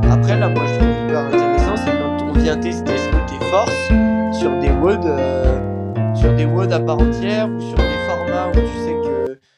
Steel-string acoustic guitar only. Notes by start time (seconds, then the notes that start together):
0.03 A#2 G#4
0.31 C5
0.56 B4
0.80 A#3 A#4
1.09 G#4
1.31 D4 F4
1.58 F2 C4
1.86 D4
2.35 A#3 G#4
2.86 D4 C5
3.13 F2 C5
3.41 C5
3.67 C5
3.90 A3
4.41 F4
4.67 F2
5.18 D#4
5.45 G2
5.95 A2
6.23 A#2 A#4
7.00 A#3 G#4
7.77 F2 C5
8.27 D4
8.55 A#3 A#4
9.05 D4